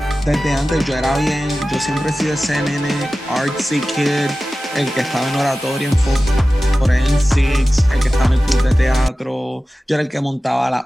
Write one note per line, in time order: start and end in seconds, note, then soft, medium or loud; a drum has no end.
0.00 0.32 G1 medium
0.00 0.12 D4 loud
0.00 0.12 G4 medium
0.00 0.12 A4 loud
0.00 0.19 G5 medium
0.00 riser medium
0.11 open hi-hat medium
0.11 high woodblock medium
0.22 closed hi-hat medium
0.34 0.66 G1 loud
0.34 0.55 D4 medium
0.34 0.55 G4 medium
0.34 0.55 B4 medium
0.34 0.54 B5 medium
0.34 kick loud
0.34 snare medium
0.34 closed hi-hat medium
0.57 open hi-hat loud
0.69 1.01 G1 medium
0.69 1.01 D4 medium
0.69 1.01 G4 medium
0.69 1.01 B4 medium
0.69 closed hi-hat soft
0.80 kick loud
0.80 snare medium
0.80 closed hi-hat medium
0.92 closed hi-hat soft
1.04 1.25 G1 medium
1.04 1.17 D4 medium
1.04 1.17 G4 medium
1.04 1.17 B4 medium
1.04 open hi-hat medium
1.15 1.36 A5 loud
1.15 closed hi-hat medium
1.27 1.71 G1 medium
1.27 1.59 D4 medium
1.27 1.59 G4 medium
1.27 1.59 D5 medium
1.27 kick loud
1.27 snare medium
1.27 closed hi-hat medium
1.50 open hi-hat loud
1.62 2.20 A5 medium
1.62 closed hi-hat medium
1.62 high woodblock medium
1.73 1.83 G1 medium
1.73 1.82 D4 medium
1.73 1.82 G4 medium
1.73 1.82 A4 medium
1.73 kick loud
1.73 snare medium
1.73 closed hi-hat medium
1.85 2.18 G1 loud
1.85 1.98 D4 medium
1.85 1.98 G4 medium
1.85 1.98 A4 loud
1.97 open hi-hat medium
1.97 high woodblock medium
2.08 closed hi-hat medium
2.20 2.53 A1 loud
2.20 2.41 E4 medium
2.20 2.41 A4 medium
2.20 2.41 C5 medium
2.20 kick loud
2.20 snare medium
2.20 closed hi-hat medium
2.43 snare medium
2.43 open hi-hat loud
2.55 2.87 A1 medium
2.55 2.87 E4 medium
2.55 2.87 A4 medium
2.55 2.87 C5 medium
2.55 closed hi-hat soft
2.66 kick loud
2.66 snare medium
2.66 closed hi-hat medium
2.78 closed hi-hat soft
2.90 3.11 A1 medium
2.90 3.03 E4 medium
2.90 3.03 A4 medium
2.90 3.03 C5 medium
2.90 snare medium
2.90 open hi-hat loud
3.01 3.11 G5 medium
3.01 closed hi-hat soft
3.13 3.46 A1 medium
3.13 3.34 E4 medium
3.13 3.34 A4 medium
3.13 3.34 C5 medium
3.13 kick loud
3.13 snare medium
3.13 closed hi-hat medium
3.36 snare medium
3.36 open hi-hat loud
3.48 3.80 A1 loud
3.48 3.80 E4 medium
3.48 3.80 A4 medium
3.48 3.80 C5 medium
3.48 closed hi-hat soft
3.48 high woodblock medium
3.59 kick loud
3.59 snare medium
3.59 closed hi-hat medium
3.83 4.04 A1 loud
3.83 3.96 E4 medium
3.83 3.96 A4 medium
3.83 3.96 C5 medium
3.83 snare medium
3.83 open hi-hat loud
3.83 high woodblock medium
3.94 4.04 G5 medium
3.94 closed hi-hat medium
4.06 4.39 A1 loud
4.06 4.27 E4 medium
4.06 4.27 A4 medium
4.06 4.27 C5 medium
4.06 4.39 G5 loud
4.06 kick loud
4.06 snare medium
4.06 closed hi-hat medium
4.18 snare medium
4.29 snare loud
4.29 open hi-hat loud
4.41 4.50 A1 medium
4.41 4.51 E4 medium
4.41 4.51 A4 medium
4.41 4.51 C5 medium
4.41 snare medium
4.41 closed hi-hat medium
4.52 4.85 A1 loud
4.52 4.74 E4 medium
4.52 4.74 A4 medium
4.52 4.74 C5 loud
4.52 4.85 G5 medium
4.52 kick loud
4.52 snare loud
4.52 closed hi-hat medium
4.64 snare medium
4.64 closed hi-hat soft
4.76 snare loud
4.76 open hi-hat medium
4.87 4.97 A1 loud
4.87 4.97 E4 medium
4.87 4.97 A4 medium
4.87 4.97 C5 loud
4.87 snare medium
4.87 closed hi-hat soft
4.99 5.20 A1 loud
4.99 5.20 E4 medium
4.99 5.20 A4 medium
4.99 5.20 C5 medium
4.99 5.20 G5 loud
4.99 kick loud
4.99 snare loud
4.99 closed hi-hat medium
5.05 snare medium
5.11 snare medium
5.11 closed hi-hat soft
5.16 snare medium
5.22 5.43 A1 loud
5.22 5.44 E4 medium
5.22 5.44 A4 medium
5.22 5.44 C5 loud
5.22 5.44 G5 loud
5.22 snare loud
5.22 open hi-hat loud
5.28 snare medium
5.34 snare medium
5.34 closed hi-hat soft
5.34 high woodblock medium
5.40 snare medium
5.92 6.25 G1 loud
5.92 6.14 D4 medium
5.92 6.14 G4 medium
5.92 6.14 B4 medium
5.92 kick loud
5.92 closed hi-hat medium
5.92 crash loud
5.92 shaker soft
6.15 open hi-hat loud
6.15 high woodblock medium
6.15 shaker medium
6.27 6.60 G1 medium
6.27 6.59 D4 medium
6.27 6.59 G4 medium
6.27 6.59 B4 medium
6.27 closed hi-hat medium
6.27 shaker soft
6.39 kick loud
6.39 clap loud
6.39 closed hi-hat medium
6.39 shaker soft
6.50 closed hi-hat soft
6.62 6.83 G1 loud
6.62 6.75 D4 medium
6.62 6.75 G4 medium
6.62 6.75 B4 medium
6.62 open hi-hat loud
6.62 shaker medium
6.74 closed hi-hat medium
6.74 high woodblock medium
6.74 shaker soft
6.85 7.29 G1 loud
6.85 7.17 D4 medium
6.85 7.17 G4 medium
6.85 7.17 D5 medium
6.85 kick loud
6.85 closed hi-hat medium
6.85 shaker soft
7.08 open hi-hat loud
7.08 shaker medium
7.20 closed hi-hat medium
7.20 shaker soft
7.32 7.41 G1 medium
7.32 7.41 D4 medium
7.32 7.41 G4 medium
7.32 7.41 A4 medium
7.32 kick loud
7.32 clap loud
7.32 closed hi-hat medium
7.32 shaker soft
7.43 7.76 G1 loud
7.43 7.57 D4 loud
7.43 7.57 G4 medium
7.43 7.57 A4 loud
7.55 open hi-hat loud
7.55 high woodblock medium
7.55 shaker medium
7.66 closed hi-hat medium
7.66 shaker soft
7.78 8.11 G1 loud
7.78 8.00 D4 medium
7.78 8.00 G4 medium
7.78 8.00 B4 medium
7.78 kick loud
7.78 closed hi-hat medium
7.78 shaker soft
7.90 clap soft
8.01 open hi-hat loud
8.01 high woodblock medium
8.01 shaker medium
8.13 8.46 G1 medium
8.13 8.45 D4 medium
8.13 8.45 G4 medium
8.13 8.45 B4 medium
8.13 closed hi-hat medium
8.13 shaker soft
8.25 kick loud
8.25 clap loud
8.25 closed hi-hat medium
8.25 shaker soft
8.36 closed hi-hat soft
8.48 8.69 G1 loud
8.48 8.61 D4 medium
8.48 8.61 G4 medium
8.48 8.61 B4 medium
8.48 open hi-hat loud
8.48 shaker medium
8.60 closed hi-hat soft
8.60 high woodblock medium
8.60 shaker soft
8.71 9.08 G1 loud
8.71 9.03 D4 medium
8.71 9.03 G4 medium
8.71 9.03 D5 medium
8.71 kick loud
8.71 closed hi-hat medium
8.71 shaker soft
8.94 open hi-hat loud
8.94 shaker medium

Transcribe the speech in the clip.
desde antes yo era bien, yo siempre he sido ese nene artsy kid, el que estaba en oratoria en forensics, el que estaba en el club de teatro, yo era el que montaba la